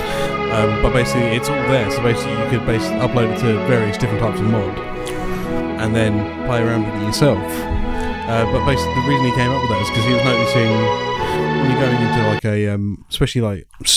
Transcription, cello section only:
0, 0, Header, 1, 2, 480
1, 0, Start_track
1, 0, Key_signature, 4, "major"
1, 0, Tempo, 862069
1, 43, Time_signature, 6, 3, 24, 8
1, 1484, Tempo, 904977
1, 2444, Tempo, 963082
1, 4364, Tempo, 946372
1, 6425, End_track
2, 0, Start_track
2, 0, Title_t, "Cello section"
2, 0, Program_c, 0, 48
2, 37, Note_on_c, 0, 68, 94
2, 513, Note_on_c, 0, 73, 84
2, 517, Note_off_c, 0, 68, 0
2, 755, Note_on_c, 0, 69, 92
2, 759, Note_off_c, 0, 73, 0
2, 999, Note_on_c, 0, 68, 78
2, 1002, Note_off_c, 0, 69, 0
2, 1479, Note_off_c, 0, 68, 0
2, 1481, Note_on_c, 0, 64, 83
2, 1709, Note_off_c, 0, 64, 0
2, 1710, Note_on_c, 0, 66, 70
2, 1828, Note_off_c, 0, 66, 0
2, 1830, Note_on_c, 0, 68, 73
2, 1948, Note_on_c, 0, 69, 79
2, 1952, Note_off_c, 0, 68, 0
2, 2193, Note_on_c, 0, 66, 71
2, 2194, Note_off_c, 0, 69, 0
2, 2239, Note_off_c, 0, 66, 0
2, 2240, Note_on_c, 0, 68, 65
2, 2282, Note_on_c, 0, 66, 67
2, 2285, Note_off_c, 0, 68, 0
2, 2321, Note_on_c, 0, 68, 64
2, 2328, Note_off_c, 0, 66, 0
2, 2371, Note_off_c, 0, 68, 0
2, 2371, Note_on_c, 0, 66, 62
2, 2415, Note_on_c, 0, 68, 69
2, 2418, Note_off_c, 0, 66, 0
2, 2461, Note_off_c, 0, 68, 0
2, 2461, Note_on_c, 0, 66, 68
2, 2500, Note_on_c, 0, 68, 70
2, 2505, Note_off_c, 0, 66, 0
2, 2543, Note_on_c, 0, 66, 59
2, 2546, Note_off_c, 0, 68, 0
2, 2588, Note_on_c, 0, 68, 61
2, 2590, Note_off_c, 0, 66, 0
2, 2633, Note_on_c, 0, 66, 61
2, 2634, Note_off_c, 0, 68, 0
2, 2677, Note_on_c, 0, 68, 57
2, 2678, Note_off_c, 0, 66, 0
2, 2722, Note_off_c, 0, 68, 0
2, 2722, Note_on_c, 0, 66, 68
2, 2925, Note_off_c, 0, 66, 0
2, 2925, Note_on_c, 0, 64, 63
2, 4101, Note_off_c, 0, 64, 0
2, 4361, Note_on_c, 0, 40, 80
2, 4964, Note_off_c, 0, 40, 0
2, 5085, Note_on_c, 0, 47, 82
2, 5695, Note_off_c, 0, 47, 0
2, 5814, Note_on_c, 0, 39, 93
2, 6404, Note_off_c, 0, 39, 0
2, 6425, End_track
0, 0, End_of_file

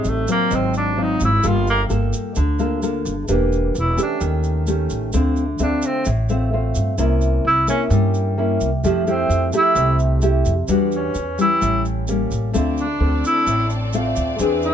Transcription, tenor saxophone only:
0, 0, Header, 1, 2, 480
1, 0, Start_track
1, 0, Key_signature, -1, "minor"
1, 0, Tempo, 462606
1, 1492, Time_signature, 4, 2, 24, 8
1, 15285, End_track
2, 0, Start_track
2, 0, Title_t, "Tenor saxophone"
2, 0, Program_c, 0, 66
2, 0, Note_on_c, 0, 56, 67
2, 90, Note_on_c, 0, 57, 72
2, 106, Note_off_c, 0, 56, 0
2, 311, Note_off_c, 0, 57, 0
2, 324, Note_on_c, 0, 58, 80
2, 573, Note_on_c, 0, 60, 69
2, 588, Note_off_c, 0, 58, 0
2, 792, Note_off_c, 0, 60, 0
2, 801, Note_on_c, 0, 62, 76
2, 1060, Note_on_c, 0, 63, 77
2, 1075, Note_off_c, 0, 62, 0
2, 1276, Note_off_c, 0, 63, 0
2, 1292, Note_on_c, 0, 64, 86
2, 1531, Note_on_c, 0, 65, 98
2, 1546, Note_off_c, 0, 64, 0
2, 1751, Note_off_c, 0, 65, 0
2, 1758, Note_on_c, 0, 58, 80
2, 1894, Note_off_c, 0, 58, 0
2, 3935, Note_on_c, 0, 64, 69
2, 4137, Note_off_c, 0, 64, 0
2, 4176, Note_on_c, 0, 62, 75
2, 4378, Note_off_c, 0, 62, 0
2, 5837, Note_on_c, 0, 62, 78
2, 6075, Note_on_c, 0, 60, 86
2, 6090, Note_off_c, 0, 62, 0
2, 6302, Note_off_c, 0, 60, 0
2, 7751, Note_on_c, 0, 64, 90
2, 7964, Note_off_c, 0, 64, 0
2, 7983, Note_on_c, 0, 61, 84
2, 8122, Note_off_c, 0, 61, 0
2, 9438, Note_on_c, 0, 60, 77
2, 9871, Note_off_c, 0, 60, 0
2, 9929, Note_on_c, 0, 64, 99
2, 10357, Note_off_c, 0, 64, 0
2, 11365, Note_on_c, 0, 61, 62
2, 11795, Note_off_c, 0, 61, 0
2, 11839, Note_on_c, 0, 64, 93
2, 12272, Note_off_c, 0, 64, 0
2, 13287, Note_on_c, 0, 62, 71
2, 13717, Note_off_c, 0, 62, 0
2, 13762, Note_on_c, 0, 64, 87
2, 14194, Note_off_c, 0, 64, 0
2, 15197, Note_on_c, 0, 64, 76
2, 15285, Note_off_c, 0, 64, 0
2, 15285, End_track
0, 0, End_of_file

